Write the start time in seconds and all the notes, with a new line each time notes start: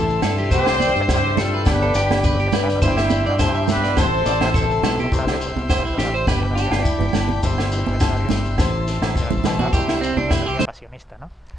Already playing: A1 A2 A3 C4 E4 A4 E5 A5 C6
0.10 shekere
0.22 G2 E4 A4, snare, low conga, low agogo, shekere
0.38 G4, shekere
0.50 C2 C3 C4 G4 C5 G5, kick, shekere
0.66 snare, low agogo, shekere
0.80 G4 D5, high conga, shekere
0.95 G2 C5, shekere
1.09 G3 C4 E4 G4 C5, kick, snare, low agogo, shekere
1.13 G4
1.24 C5
1.37 F4 G4 A4, snare, low conga, shekere
1.41 A3 F4 A4
1.54 B4
1.65 G1 G3 D4 G4 D5 B5, kick, snare, low agogo, shekere
1.70 B3 G4 B4
1.82 A4, shekere
1.94 G1 G4, snare, shekere
2.11 snare, high conga, low agogo
2.24 D4 G4 B4, kick, shekere
2.39 G4, shekere
2.52 G2 B4, snare, low conga, low agogo, shekere
2.69 snare, shekere
2.82 G1 G3 E4 G4 C5 E5 C6, kick, shekere
2.97 E5, snare, low agogo, shekere
3.10 E4, high conga, shekere
3.26 G2 D5, shekere
3.39 F3 G3 E4 G4 C5, kick, snare, low agogo, shekere
3.55 E5, shekere
3.68 G3 B3 G4 B4, snare, low conga, shekere
3.84 D5, snare, shekere
3.97 A1 A2 C4 A4 C5 A5, kick, snare, high conga, low agogo, shekere
4.14 shekere
4.26 A1 E4 D5, snare, shekere
4.41 C5, snare, high conga, low agogo
4.54 A3 C4 A4, kick, shekere
4.71 shekere
4.83 B1 E4 A4, snare, low conga, low agogo, shekere
4.99 G4, high conga, shekere
5.12 C2 C3 C5 E5 G5 C6, kick, shekere
5.27 snare, low agogo, shekere
5.41 E4, shekere
5.56 C2, high conga, shekere
5.69 C5, kick, snare, low agogo, shekere
5.85 E4, shekere
5.98 A1 G3 G4, snare, shekere
6.14 C5, shekere
6.27 G1 G3 G4 B4 D5 G5 B5, kick, snare, low agogo, shekere
6.43 muted clean electric guitar stroke
6.55 D4 G4, snare, shekere
6.70 G1 F4, snare, low agogo
6.84 E4, kick, shekere
6.99 G1, high conga, low conga, shekere
7.13 G1 D4, snare, low conga, low agogo, shekere
7.29 high conga, shekere
7.43 G1 G3 C5 E5 C6, kick, shekere
7.58 snare, low agogo, shekere
7.72 E4, shekere
7.86 G1, high conga, shekere
8.00 F3, kick, snare, low agogo, shekere
8.16 shekere
8.29 G1 G3, snare, low conga, shekere
8.45 shekere
8.58 A1 A2 C5 A5, kick, snare, low agogo, shekere
8.88 C4, snare, shekere
9.01 A1, snare, low agogo
9.16 A2, kick, shekere
9.30 A1, high conga, low conga, shekere
9.44 A1 B2, snare, low conga, low agogo, shekere
9.59 F#4, high conga, shekere
9.73 C2 C3 G3 E4 G4 E5 G5, kick, shekere
9.88 E4, snare, low agogo, shekere
10.01 C4 E4, shekere
10.17 C2 D4, high conga, shekere
10.30 E4, kick, snare, low agogo, shekere
10.46 G4, shekere
10.59 C3 G3 C5, snare, low conga, shekere